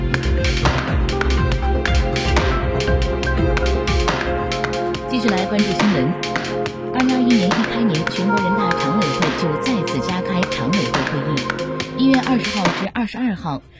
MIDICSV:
0, 0, Header, 1, 6, 480
1, 0, Start_track
1, 0, Key_signature, -4, "minor"
1, 0, Tempo, 428571
1, 1699, Time_signature, 4, 2, 24, 8
1, 14396, End_track
2, 0, Start_track
2, 0, Title_t, "Synth texture"
2, 0, Program_c, 0, 99
2, 7463, Note_on_c, 0, 72, 83
2, 14396, Note_off_c, 0, 72, 0
2, 14396, End_track
3, 0, Start_track
3, 0, Title_t, "Ambient pad"
3, 0, Program_c, 1, 92
3, 0, Note_on_c, 1, 65, 80
3, 0, Note_on_c, 1, 68, 72
3, 0, Note_on_c, 1, 72, 88
3, 7416, Note_off_c, 1, 72, 0
3, 7458, Note_on_c, 1, 70, 91
3, 14396, Note_off_c, 1, 65, 0
3, 14396, Note_off_c, 1, 68, 0
3, 14396, Note_off_c, 1, 70, 0
3, 14396, End_track
4, 0, Start_track
4, 0, Title_t, "Melodica"
4, 0, Program_c, 2, 22
4, 9279, Note_on_c, 2, 70, 88
4, 9599, Note_off_c, 2, 70, 0
4, 9619, Note_on_c, 2, 68, 93
4, 10298, Note_off_c, 2, 68, 0
4, 14396, End_track
5, 0, Start_track
5, 0, Title_t, "Sub bass"
5, 0, Program_c, 3, 38
5, 0, Note_on_c, 3, 29, 96
5, 483, Note_off_c, 3, 29, 0
5, 499, Note_on_c, 3, 29, 96
5, 1443, Note_off_c, 3, 29, 0
5, 1459, Note_on_c, 3, 29, 101
5, 2883, Note_off_c, 3, 29, 0
5, 2899, Note_on_c, 3, 27, 97
5, 3603, Note_off_c, 3, 27, 0
5, 3619, Note_on_c, 3, 29, 96
5, 4323, Note_off_c, 3, 29, 0
5, 4341, Note_on_c, 3, 29, 98
5, 5284, Note_off_c, 3, 29, 0
5, 5300, Note_on_c, 3, 29, 96
5, 6244, Note_off_c, 3, 29, 0
5, 6259, Note_on_c, 3, 31, 98
5, 6963, Note_off_c, 3, 31, 0
5, 6979, Note_on_c, 3, 29, 97
5, 7443, Note_off_c, 3, 29, 0
5, 7459, Note_on_c, 3, 29, 91
5, 8163, Note_off_c, 3, 29, 0
5, 8179, Note_on_c, 3, 29, 100
5, 9123, Note_off_c, 3, 29, 0
5, 9140, Note_on_c, 3, 29, 100
5, 10563, Note_off_c, 3, 29, 0
5, 10579, Note_on_c, 3, 27, 98
5, 11283, Note_off_c, 3, 27, 0
5, 11300, Note_on_c, 3, 29, 94
5, 12003, Note_off_c, 3, 29, 0
5, 12019, Note_on_c, 3, 29, 98
5, 12963, Note_off_c, 3, 29, 0
5, 12979, Note_on_c, 3, 32, 101
5, 13923, Note_off_c, 3, 32, 0
5, 14396, End_track
6, 0, Start_track
6, 0, Title_t, "Drums"
6, 158, Note_on_c, 9, 26, 70
6, 158, Note_on_c, 9, 36, 59
6, 158, Note_on_c, 9, 42, 53
6, 257, Note_off_c, 9, 42, 0
6, 257, Note_on_c, 9, 42, 81
6, 270, Note_off_c, 9, 26, 0
6, 270, Note_off_c, 9, 36, 0
6, 369, Note_off_c, 9, 42, 0
6, 497, Note_on_c, 9, 46, 92
6, 609, Note_off_c, 9, 46, 0
6, 637, Note_on_c, 9, 42, 56
6, 738, Note_off_c, 9, 42, 0
6, 738, Note_on_c, 9, 38, 121
6, 738, Note_on_c, 9, 39, 95
6, 738, Note_on_c, 9, 42, 86
6, 850, Note_off_c, 9, 38, 0
6, 850, Note_off_c, 9, 39, 0
6, 850, Note_off_c, 9, 42, 0
6, 876, Note_on_c, 9, 26, 73
6, 988, Note_off_c, 9, 26, 0
6, 1219, Note_on_c, 9, 42, 78
6, 1331, Note_off_c, 9, 42, 0
6, 1357, Note_on_c, 9, 26, 58
6, 1459, Note_on_c, 9, 42, 55
6, 1469, Note_off_c, 9, 26, 0
6, 1571, Note_off_c, 9, 42, 0
6, 1699, Note_on_c, 9, 36, 127
6, 1699, Note_on_c, 9, 42, 79
6, 1811, Note_off_c, 9, 36, 0
6, 1811, Note_off_c, 9, 42, 0
6, 2077, Note_on_c, 9, 26, 73
6, 2077, Note_on_c, 9, 42, 51
6, 2180, Note_off_c, 9, 42, 0
6, 2180, Note_on_c, 9, 42, 78
6, 2189, Note_off_c, 9, 26, 0
6, 2292, Note_off_c, 9, 42, 0
6, 2419, Note_on_c, 9, 46, 94
6, 2531, Note_off_c, 9, 46, 0
6, 2558, Note_on_c, 9, 42, 52
6, 2659, Note_off_c, 9, 42, 0
6, 2659, Note_on_c, 9, 38, 124
6, 2659, Note_on_c, 9, 39, 98
6, 2659, Note_on_c, 9, 42, 84
6, 2771, Note_off_c, 9, 38, 0
6, 2771, Note_off_c, 9, 39, 0
6, 2771, Note_off_c, 9, 42, 0
6, 3139, Note_on_c, 9, 42, 80
6, 3251, Note_off_c, 9, 42, 0
6, 3380, Note_on_c, 9, 42, 54
6, 3492, Note_off_c, 9, 42, 0
6, 3619, Note_on_c, 9, 36, 127
6, 3619, Note_on_c, 9, 42, 75
6, 3731, Note_off_c, 9, 36, 0
6, 3731, Note_off_c, 9, 42, 0
6, 3998, Note_on_c, 9, 26, 75
6, 3998, Note_on_c, 9, 36, 64
6, 3998, Note_on_c, 9, 42, 47
6, 4098, Note_off_c, 9, 42, 0
6, 4098, Note_on_c, 9, 42, 73
6, 4110, Note_off_c, 9, 26, 0
6, 4110, Note_off_c, 9, 36, 0
6, 4210, Note_off_c, 9, 42, 0
6, 4340, Note_on_c, 9, 46, 86
6, 4452, Note_off_c, 9, 46, 0
6, 4477, Note_on_c, 9, 42, 53
6, 4577, Note_off_c, 9, 42, 0
6, 4577, Note_on_c, 9, 38, 127
6, 4577, Note_on_c, 9, 39, 95
6, 4577, Note_on_c, 9, 42, 79
6, 4689, Note_off_c, 9, 38, 0
6, 4689, Note_off_c, 9, 39, 0
6, 4689, Note_off_c, 9, 42, 0
6, 4716, Note_on_c, 9, 26, 74
6, 4828, Note_off_c, 9, 26, 0
6, 5058, Note_on_c, 9, 42, 75
6, 5170, Note_off_c, 9, 42, 0
6, 5196, Note_on_c, 9, 26, 58
6, 5299, Note_on_c, 9, 42, 50
6, 5308, Note_off_c, 9, 26, 0
6, 5411, Note_off_c, 9, 42, 0
6, 5538, Note_on_c, 9, 42, 73
6, 5539, Note_on_c, 9, 36, 124
6, 5650, Note_off_c, 9, 42, 0
6, 5651, Note_off_c, 9, 36, 0
6, 5917, Note_on_c, 9, 26, 76
6, 5917, Note_on_c, 9, 42, 47
6, 6019, Note_off_c, 9, 42, 0
6, 6019, Note_on_c, 9, 42, 71
6, 6029, Note_off_c, 9, 26, 0
6, 6131, Note_off_c, 9, 42, 0
6, 6260, Note_on_c, 9, 46, 92
6, 6372, Note_off_c, 9, 46, 0
6, 6398, Note_on_c, 9, 42, 50
6, 6501, Note_off_c, 9, 42, 0
6, 6501, Note_on_c, 9, 38, 127
6, 6501, Note_on_c, 9, 39, 90
6, 6501, Note_on_c, 9, 42, 77
6, 6613, Note_off_c, 9, 38, 0
6, 6613, Note_off_c, 9, 39, 0
6, 6613, Note_off_c, 9, 42, 0
6, 6979, Note_on_c, 9, 42, 72
6, 7091, Note_off_c, 9, 42, 0
6, 7119, Note_on_c, 9, 26, 60
6, 7119, Note_on_c, 9, 38, 37
6, 7219, Note_on_c, 9, 42, 53
6, 7231, Note_off_c, 9, 26, 0
6, 7231, Note_off_c, 9, 38, 0
6, 7331, Note_off_c, 9, 42, 0
6, 7459, Note_on_c, 9, 36, 119
6, 7459, Note_on_c, 9, 42, 78
6, 7571, Note_off_c, 9, 36, 0
6, 7571, Note_off_c, 9, 42, 0
6, 7838, Note_on_c, 9, 26, 81
6, 7838, Note_on_c, 9, 36, 63
6, 7838, Note_on_c, 9, 42, 48
6, 7940, Note_off_c, 9, 42, 0
6, 7940, Note_on_c, 9, 42, 73
6, 7950, Note_off_c, 9, 26, 0
6, 7950, Note_off_c, 9, 36, 0
6, 8052, Note_off_c, 9, 42, 0
6, 8181, Note_on_c, 9, 46, 93
6, 8293, Note_off_c, 9, 46, 0
6, 8319, Note_on_c, 9, 42, 49
6, 8420, Note_off_c, 9, 42, 0
6, 8420, Note_on_c, 9, 38, 124
6, 8420, Note_on_c, 9, 39, 88
6, 8420, Note_on_c, 9, 42, 77
6, 8532, Note_off_c, 9, 38, 0
6, 8532, Note_off_c, 9, 39, 0
6, 8532, Note_off_c, 9, 42, 0
6, 8559, Note_on_c, 9, 26, 78
6, 8671, Note_off_c, 9, 26, 0
6, 8900, Note_on_c, 9, 42, 75
6, 9012, Note_off_c, 9, 42, 0
6, 9040, Note_on_c, 9, 26, 63
6, 9140, Note_on_c, 9, 42, 51
6, 9152, Note_off_c, 9, 26, 0
6, 9252, Note_off_c, 9, 42, 0
6, 9379, Note_on_c, 9, 42, 77
6, 9380, Note_on_c, 9, 36, 116
6, 9491, Note_off_c, 9, 42, 0
6, 9492, Note_off_c, 9, 36, 0
6, 9757, Note_on_c, 9, 26, 80
6, 9757, Note_on_c, 9, 42, 51
6, 9858, Note_off_c, 9, 42, 0
6, 9858, Note_on_c, 9, 42, 77
6, 9869, Note_off_c, 9, 26, 0
6, 9970, Note_off_c, 9, 42, 0
6, 10098, Note_on_c, 9, 46, 99
6, 10210, Note_off_c, 9, 46, 0
6, 10238, Note_on_c, 9, 42, 51
6, 10339, Note_off_c, 9, 42, 0
6, 10339, Note_on_c, 9, 38, 124
6, 10339, Note_on_c, 9, 39, 89
6, 10339, Note_on_c, 9, 42, 85
6, 10451, Note_off_c, 9, 38, 0
6, 10451, Note_off_c, 9, 39, 0
6, 10451, Note_off_c, 9, 42, 0
6, 10819, Note_on_c, 9, 42, 78
6, 10931, Note_off_c, 9, 42, 0
6, 11060, Note_on_c, 9, 42, 53
6, 11172, Note_off_c, 9, 42, 0
6, 11300, Note_on_c, 9, 36, 110
6, 11300, Note_on_c, 9, 42, 84
6, 11412, Note_off_c, 9, 36, 0
6, 11412, Note_off_c, 9, 42, 0
6, 11678, Note_on_c, 9, 36, 62
6, 11679, Note_on_c, 9, 26, 80
6, 11679, Note_on_c, 9, 42, 53
6, 11779, Note_off_c, 9, 42, 0
6, 11779, Note_on_c, 9, 42, 79
6, 11790, Note_off_c, 9, 36, 0
6, 11791, Note_off_c, 9, 26, 0
6, 11891, Note_off_c, 9, 42, 0
6, 12019, Note_on_c, 9, 46, 102
6, 12131, Note_off_c, 9, 46, 0
6, 12157, Note_on_c, 9, 42, 55
6, 12260, Note_off_c, 9, 42, 0
6, 12260, Note_on_c, 9, 38, 117
6, 12260, Note_on_c, 9, 39, 88
6, 12260, Note_on_c, 9, 42, 86
6, 12372, Note_off_c, 9, 38, 0
6, 12372, Note_off_c, 9, 39, 0
6, 12372, Note_off_c, 9, 42, 0
6, 12398, Note_on_c, 9, 26, 84
6, 12510, Note_off_c, 9, 26, 0
6, 12738, Note_on_c, 9, 42, 82
6, 12850, Note_off_c, 9, 42, 0
6, 12877, Note_on_c, 9, 26, 63
6, 12977, Note_on_c, 9, 42, 53
6, 12989, Note_off_c, 9, 26, 0
6, 13089, Note_off_c, 9, 42, 0
6, 13216, Note_on_c, 9, 42, 84
6, 13219, Note_on_c, 9, 36, 114
6, 13328, Note_off_c, 9, 42, 0
6, 13331, Note_off_c, 9, 36, 0
6, 13596, Note_on_c, 9, 26, 78
6, 13596, Note_on_c, 9, 42, 54
6, 13698, Note_off_c, 9, 42, 0
6, 13698, Note_on_c, 9, 42, 84
6, 13708, Note_off_c, 9, 26, 0
6, 13810, Note_off_c, 9, 42, 0
6, 13937, Note_on_c, 9, 46, 98
6, 14049, Note_off_c, 9, 46, 0
6, 14076, Note_on_c, 9, 42, 57
6, 14179, Note_off_c, 9, 42, 0
6, 14179, Note_on_c, 9, 38, 118
6, 14179, Note_on_c, 9, 39, 98
6, 14179, Note_on_c, 9, 42, 91
6, 14291, Note_off_c, 9, 38, 0
6, 14291, Note_off_c, 9, 39, 0
6, 14291, Note_off_c, 9, 42, 0
6, 14396, End_track
0, 0, End_of_file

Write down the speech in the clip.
继续来关注新闻。二零二一年一开年，全国人大常委会就再次加开常委会会议。一月二十号至二十二号，